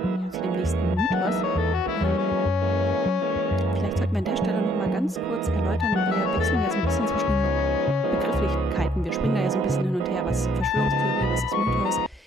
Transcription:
<<
  \new Staff \with { instrumentName = "Harmonica" } { \time 4/4 \key fis \mixolydian \tempo 4 = 99 r4. a''16 fis''16 e''16 cis''16 a'16 fis'16 e'16 cis'16 cis'8~ | cis'2~ cis'8 r4. | r4. a''16 fis''16 e''16 cis''16 a'16 fis'16 e'16 cis'16 cis'8~ | cis'2~ cis'8 r4. |
r4. a''4 b''8 cis'''8 ais''8 | }
  \new Staff \with { instrumentName = "Tonewheel organ" } { \time 4/4 \key fis \mixolydian <e gis ais e'>16 r16 <e gis ais cis'>4 r16 <e gis ais cis'>16 <e gis ais dis'>8. r16 <e gis ais cis'>16 <e gis ais cis'>8. | r16 <e gis ais cis'>8. r16 <e gis ais cis'>4. r16 <e gis ais cis'>4~ | <e gis ais cis'>16 r16 <e gis ais dis'>4 r16 <e gis ais cis'>16 <e gis ais cis'>8. r16 <e gis ais cis'>16 <e gis ais e'>8. | r16 <eis gis b dis'>8. r16 <eis gis b dis'>4. r16 <eis gis b dis'>4~ |
<eis gis b dis'>16 r16 <eis gis b dis'>4 r16 <eis gis b dis'>16 <eis gis b dis'>8. r16 <eis gis b dis'>16 <eis gis b dis'>8. | }
  \new Staff \with { instrumentName = "Fingered electric bass" } { \clef bass \time 4/4 \key fis \mixolydian fis8 r8 e,8. fis8. e,8 r16 e,16 r8 | fis,4 fis16 r8 fis,8. fis,8 r16 fis8 r16 | fis8 r8 e,8. fis8. e,8 r16 e,16 r8 | cis,4 cis16 r8 cis,8. cis,8 r16 cis8 r16 |
cis8 r8 b,,8. cis8. b,,8 r16 b,,16 r8 | }
>>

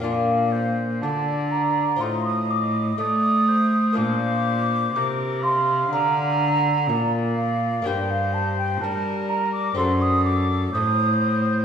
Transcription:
<<
  \new Staff \with { instrumentName = "Flute" } { \time 4/4 \key bes \major \tempo 4 = 62 f''4 a''8 bes''8 c'''16 ees'''16 d'''8 ees'''4 | d'''4. c'''8 bes''4. f''8 | g''16 f''16 a''16 g''16 a''8 bes''16 d'''16 c'''16 ees'''16 d'''8 ees'''8. r16 | }
  \new Staff \with { instrumentName = "Oboe" } { \time 4/4 \key bes \major d''8 c''8 d''4 ees''4 d''8 c''8~ | c''4 bes'8 f''4 r8 d''4 | c''4 bes'4 a'4 c''4 | }
  \new Staff \with { instrumentName = "Lute" } { \time 4/4 \key bes \major <bes d' f'>2 <c' f'>2 | <bes d' f'>1 | <bes d' g'>2 <c' d' a'>2 | }
  \new Staff \with { instrumentName = "Lute" } { \clef bass \time 4/4 \key bes \major bes,4 d4 a,4 a4 | bes,4 c4 d4 bes,4 | g,4 g4 fis,4 a,4 | }
  \new Staff \with { instrumentName = "Cello" } { \clef bass \time 4/4 \key bes \major bes,4 d4 a,4 a4 | bes,4 c4 d4 bes,4 | g,4 g4 fis,4 a,4 | }
>>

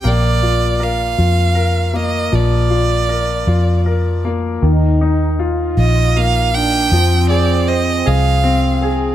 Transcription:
<<
  \new Staff \with { instrumentName = "Violin" } { \time 6/8 \key bes \mixolydian \tempo 4. = 52 d''4 f''4. ees''8 | d''2~ d''8 r8 | r4. ees''8 f''8 g''8~ | g''8 d''8 ees''8 f''4 r8 | }
  \new Staff \with { instrumentName = "Grand piano" } { \time 6/8 \key bes \mixolydian bes8 f'8 bes'8 f'8 bes'8 bes8 | f8 f'8 bes'8 f'8 bes'8 bes8 | ees8 ees'8 f'4 bes4 | f8 aes'8 c''8 aes'8 c'8 aes'8 | }
  \new Staff \with { instrumentName = "French horn section" } { \time 6/8 \key bes \mixolydian r2. | r2. | ees'4 f'4. d'8 | c'2 r8 aes'8 | }
  \new Staff \with { instrumentName = "Fingered electric bass" } { \clef bass \time 6/8 \key bes \mixolydian bes,,4. f,4. | bes,,4. f,4. | ees,4. bes,,4. | f,4. c,4. | }
>>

